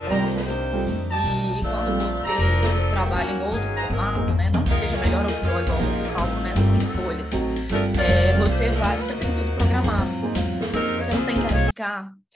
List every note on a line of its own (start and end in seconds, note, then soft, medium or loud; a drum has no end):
0.09 0.83 C2 medium
0.09 0.37 C3 soft
0.09 0.37 D#3 soft
0.09 0.32 G3 medium
0.09 0.32 A#3 medium
0.09 0.37 A#3 medium
0.09 0.33 C4 medium
0.09 0.33 D#4 medium
0.09 0.33 F4 soft
0.09 0.33 G4 medium
0.09 0.33 A#4 medium
0.09 0.33 C5 medium
0.09 0.27 C5 medium
0.09 0.27 D5 medium
0.09 0.27 D#5 medium
0.09 0.27 A#5 medium
0.09 open hi-hat soft
0.13 0.38 D4 soft
0.24 snare soft
0.34 0.82 A#3 medium
0.34 1.14 D#4 medium
0.34 1.14 G4 medium
0.34 1.14 C5 medium
0.34 snare soft
0.48 0.74 C3 medium
0.48 0.75 D#3 medium
0.48 0.75 A#3 medium
0.48 0.75 D4 medium
0.48 closed hi-hat medium
0.73 0.85 G3 medium
0.73 0.85 C4 medium
0.73 0.85 F4 medium
0.73 0.85 A4 medium
0.86 1.21 F2 medium
0.86 1.12 F2 medium
0.86 1.13 D#3 medium
0.86 1.13 A3 medium
0.86 1.13 D4 medium
0.86 open hi-hat soft
1.11 1.59 D5 medium
1.11 1.59 D#5 medium
1.11 1.59 G5 medium
1.11 1.59 A5 medium
1.23 1.59 B1 medium
1.23 1.51 F2 medium
1.23 1.51 D#3 medium
1.23 1.51 A3 medium
1.23 1.51 D4 medium
1.23 closed hi-hat soft
1.61 2.21 A#1 medium
1.61 2.22 A3 medium
1.61 1.88 A#3 soft
1.61 2.21 C4 medium
1.61 1.89 D4 soft
1.61 2.22 D4 medium
1.61 2.21 F4 loud
1.61 1.89 A4 medium
1.61 1.90 C5 soft
1.61 open hi-hat soft
1.87 1.99 G3 medium
1.87 1.99 C4 medium
1.87 1.99 F4 medium
1.87 1.99 A4 medium
1.99 2.26 A#3 medium
1.99 2.26 D4 medium
1.99 2.27 A4 medium
1.99 2.27 C5 medium
1.99 closed hi-hat medium
2.24 2.38 F3 medium
2.24 2.38 C4 medium
2.24 2.38 D4 medium
2.24 2.38 A4 medium
2.24 2.73 C5 medium
2.24 2.73 D5 medium
2.24 2.73 A5 medium
2.24 2.73 A#5 loud
2.24 muted upright bass stroke soft
2.38 3.10 F1 medium
2.38 2.62 F3 medium
2.38 2.64 A#3 soft
2.38 2.62 C4 medium
2.38 2.65 D4 medium
2.38 2.62 D4 medium
2.38 2.65 A4 medium
2.38 2.63 A#4 loud
2.38 2.66 C5 medium
2.38 open hi-hat soft
2.63 3.01 F3 loud
2.63 3.00 C4 medium
2.63 3.01 D4 medium
2.63 3.01 A4 loud
2.63 snare medium
2.63 ride medium
2.76 3.02 A#3 soft
2.76 3.02 D4 medium
2.76 3.03 A4 medium
2.76 3.03 C5 medium
3.01 3.12 D#3 medium
3.01 3.15 A3 medium
3.01 3.14 C4 medium
3.01 3.15 G4 medium
3.13 3.49 D#2 medium
3.13 3.49 D#3 medium
3.13 3.40 D#3 soft
3.13 3.49 A#3 medium
3.13 3.41 A#3 soft
3.13 3.50 C#4 medium
3.13 3.41 C#4 soft
3.13 3.49 F#4 loud
3.13 3.42 F#4 soft
3.13 open hi-hat soft
3.51 3.87 G1 medium
3.51 3.79 D#3 medium
3.51 3.91 F#3 medium
3.51 3.79 A#3 medium
3.51 3.90 C#4 medium
3.51 3.79 C#4 medium
3.51 3.90 D#4 medium
3.51 3.80 F#4 medium
3.51 3.90 G#4 medium
3.51 closed hi-hat medium
3.77 3.86 C5 medium
3.77 3.86 F#5 medium
3.77 3.86 G#5 medium
3.77 3.86 A#5 medium
3.77 open hi-hat soft
3.90 4.49 G#1 medium
3.90 4.16 G#2 soft
3.90 4.17 F#3 soft
3.90 4.29 F#3 medium
3.90 4.17 A#3 medium
3.90 4.29 C4 medium
3.90 4.18 C4 medium
3.90 4.29 D#4 medium
3.90 4.29 A#4 medium
3.90 high tom soft
4.15 4.27 A#3 medium
4.15 4.27 D#4 medium
4.15 4.28 G#4 medium
4.15 4.28 C5 medium
4.15 floor tom medium
4.27 4.54 G#2 medium
4.27 4.54 F#3 soft
4.27 4.55 A#3 medium
4.27 4.55 C4 medium
4.27 high tom medium
4.53 4.65 C2 medium
4.53 high tom medium
4.65 5.03 C#2 medium
4.65 4.92 C#3 soft
4.65 4.92 F3 soft
4.65 4.93 A#3 soft
4.65 4.93 D#4 medium
4.65 kick medium
4.65 crash medium
4.69 4.91 G#3 medium
4.69 4.91 D#4 medium
4.69 4.91 F4 medium
4.69 4.91 A#4 medium
4.91 5.05 A#3 medium
4.91 5.06 F4 medium
4.91 5.05 G#4 medium
4.91 5.06 C#5 loud
4.91 snare soft
5.03 5.41 D#2 medium
5.03 5.31 C#3 medium
5.03 5.31 F3 medium
5.03 5.26 A#3 medium
5.03 5.31 A#3 medium
5.03 5.43 A#3 medium
5.03 5.26 D#4 medium
5.03 5.31 D#4 medium
5.03 5.44 F4 medium
5.03 5.27 G#4 medium
5.03 5.43 G#4 medium
5.03 5.27 C5 medium
5.03 5.43 D#5 loud
5.03 hi-hat pedal medium
5.03 ride medium
5.28 snare soft
5.28 ride medium
5.42 5.79 F2 medium
5.42 5.68 C#3 soft
5.42 5.69 F3 medium
5.42 5.69 A#3 medium
5.42 5.67 A#3 medium
5.42 5.70 D#4 medium
5.42 5.67 F4 medium
5.42 5.67 G#4 medium
5.42 5.67 C#5 loud
5.67 6.06 G#3 medium
5.67 6.06 D#4 medium
5.67 6.06 F4 medium
5.67 6.06 A#4 loud
5.67 kick medium
5.67 crash medium
5.79 6.16 A#1 medium
5.79 6.05 C#3 medium
5.79 6.06 F3 medium
5.79 6.02 A#3 medium
5.79 6.06 A#3 medium
5.79 6.03 D#4 medium
5.79 6.06 D#4 medium
5.79 6.03 G#4 medium
5.79 6.03 C5 medium
5.79 hi-hat pedal medium
6.05 6.19 F3 medium
6.05 6.19 A#3 medium
6.05 6.19 D#4 medium
6.05 6.19 G#4 medium
6.05 ride soft
6.17 6.54 A1 medium
6.17 6.44 A2 soft
6.17 6.44 G3 soft
6.17 6.57 A3 medium
6.17 6.45 C4 soft
6.17 6.57 C4 medium
6.17 6.45 D#4 medium
6.17 6.57 D#4 medium
6.17 6.57 F4 loud
6.17 ride medium
6.56 6.79 G1 medium
6.56 6.82 A2 medium
6.56 6.82 D#3 medium
6.56 6.82 G3 medium
6.56 6.78 G3 medium
6.56 6.82 A3 medium
6.56 6.83 C4 medium
6.56 6.79 C4 medium
6.56 6.82 C4 medium
6.56 6.83 D#4 medium
6.56 6.79 F4 medium
6.56 6.81 G4 medium
6.56 6.79 A4 medium
6.56 hi-hat pedal medium
6.56 ride medium
6.80 7.33 F#3 medium
6.80 7.33 C4 medium
6.80 7.33 D#4 medium
6.80 7.33 A4 medium
6.80 muted upright bass stroke soft
6.80 ride medium
6.94 7.31 D2 medium
6.94 7.20 D3 soft
6.94 7.20 F#3 medium
6.94 7.21 C4 medium
6.94 7.21 D#4 medium
7.31 7.69 A1 medium
7.31 7.58 D3 medium
7.31 7.58 F#3 medium
7.31 7.54 A3 medium
7.31 7.54 C4 soft
7.31 7.58 C4 medium
7.31 7.54 D#4 soft
7.31 7.59 D#4 medium
7.31 7.55 F#4 medium
7.31 hi-hat pedal medium
7.31 ride medium
7.56 ride medium
7.69 8.07 G1 medium
7.69 7.83 F3 medium
7.69 7.96 G3 soft
7.69 7.92 G3 medium
7.69 7.83 A3 medium
7.69 7.96 A#3 soft
7.69 7.93 C4 soft
7.69 7.83 D4 medium
7.69 7.96 F4 soft
7.69 7.93 F4 medium
7.69 7.93 A4 medium
7.69 7.97 A4 medium
7.69 7.83 A#4 medium
7.69 ride medium
7.94 8.43 A#3 medium
7.94 8.43 F4 medium
7.94 8.43 A4 medium
7.94 8.43 D5 loud
7.94 kick medium
7.94 crash medium
8.07 8.44 F1 medium
8.07 8.33 G3 medium
8.07 8.34 A#3 medium
8.07 8.34 F4 medium
8.07 8.34 A4 medium
8.07 hi-hat pedal medium
8.33 8.44 G3 medium
8.33 8.45 C4 medium
8.33 8.45 F4 medium
8.33 8.45 C5 medium
8.45 8.82 C2 medium
8.45 8.71 G3 soft
8.45 8.72 A3 medium
8.45 8.72 A#3 medium
8.45 8.72 D4 medium
8.45 8.72 F4 medium
8.45 8.73 A4 medium
8.45 8.72 C5 loud
8.45 ride medium
8.70 8.84 F3 medium
8.70 8.84 D4 medium
8.70 8.84 A#4 medium
8.70 snare soft
8.75 8.85 A3 medium
8.82 9.20 D2 loud
8.82 9.10 G3 medium
8.82 9.10 A#3 medium
8.82 9.10 F4 medium
8.82 9.11 A4 medium
8.82 hi-hat pedal medium
8.82 ride medium
8.87 9.01 F3 medium
8.87 9.01 A#3 medium
8.87 9.01 D4 medium
8.87 9.01 A4 medium
9.00 9.09 B4 medium
9.08 9.85 A#3 medium
9.08 9.85 D#4 medium
9.08 9.85 F#4 medium
9.08 9.85 C5 medium
9.08 ride medium
9.21 9.58 D#2 medium
9.21 9.47 G#2 soft
9.21 9.48 F#3 soft
9.21 9.48 C4 soft
9.21 9.49 F4 soft
9.21 ride medium
9.59 9.96 F2 medium
9.59 9.85 G#2 medium
9.59 9.86 F#3 medium
9.59 9.86 C4 medium
9.59 9.86 F4 medium
9.59 hi-hat pedal medium
9.59 ride medium
9.84 9.96 A#3 medium
9.84 9.96 D#4 medium
9.84 9.96 G#4 medium
9.84 9.96 C5 medium
9.84 kick medium
9.84 ride medium
9.97 10.23 G#2 medium
9.97 10.34 G#2 medium
9.97 10.24 F#3 medium
9.97 10.24 C4 medium
9.97 10.24 F4 medium
10.22 10.34 A#3 medium
10.22 10.34 D#4 medium
10.22 10.34 G#4 medium
10.22 10.35 C5 medium
10.34 10.72 E2 medium
10.34 10.61 G#2 medium
10.34 10.61 F#3 medium
10.34 10.61 C4 medium
10.34 10.62 F4 medium
10.34 hi-hat pedal medium
10.34 ride medium
10.60 snare medium
10.73 11.10 F2 medium
10.73 10.99 C#3 soft
10.73 11.00 F3 soft
10.73 10.96 G3 medium
10.73 10.95 A#3 medium
10.73 10.97 C4 medium
10.73 11.00 C4 soft
10.73 10.95 D#4 medium
10.73 10.97 D#4 medium
10.73 11.00 D#4 soft
10.73 10.96 G#4 medium
10.73 10.96 A#4 loud
10.73 10.96 C5 medium
10.73 ride medium
10.99 11.11 G#3 medium
10.99 11.11 D#4 medium
10.99 11.10 F4 medium
10.99 11.11 C#5 medium
11.11 11.48 C#2 medium
11.11 11.37 C#3 medium
11.11 11.37 F3 medium
11.11 11.49 C4 medium
11.11 11.38 C4 medium
11.11 11.38 D#4 medium
11.11 11.49 F4 medium
11.11 11.49 G#4 medium
11.11 11.49 D#5 medium
11.11 snare soft
11.11 hi-hat pedal medium
11.11 ride medium
11.35 11.71 A#3 medium
11.35 11.71 D#4 soft
11.35 11.71 G#4 medium
11.35 11.71 C5 medium
11.35 kick medium
11.35 ride soft
11.49 11.71 C2 medium
11.49 11.71 C#3 soft
11.49 11.71 F3 medium
11.49 11.65 G#3 medium
11.49 11.71 C4 medium
11.49 11.65 D#4 medium
11.49 11.71 D#4 medium
11.49 11.65 F4 medium
11.49 11.65 C#5 loud
11.49 ride medium
11.67 11.71 G#4 medium